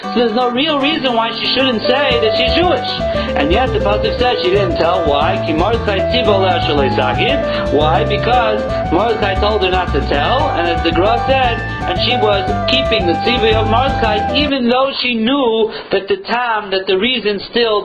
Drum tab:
RD |----------------|x-xxx-xxx-xxx-xx|x-xxx-xxx-xxx-xx|x-xxx-xxx-xxx-xx|
SD |----------------|r-r-rr-r-r-r-rr-|r-r-rr-r-r-r-rr-|r-r-rr-r-r-r-rr-|
BD |----------------|o--oo--oo--oo--o|o--oo--oo--oo--o|o--oo--oo--oo--o|

RD |x-xxx-xxx-xxx-xx|x-xxx-xxx-xxx-xx|x-xxx-xxx-xxx-xx|
SD |r-r-rr-r-r-r-rr-|r-r-rr-r-r-r-rr-|r-r-rr-r-r-r-rr-|
BD |o--oo--oo--oo--o|o--oo--oo--oo--o|o--oo--oo--oo--o|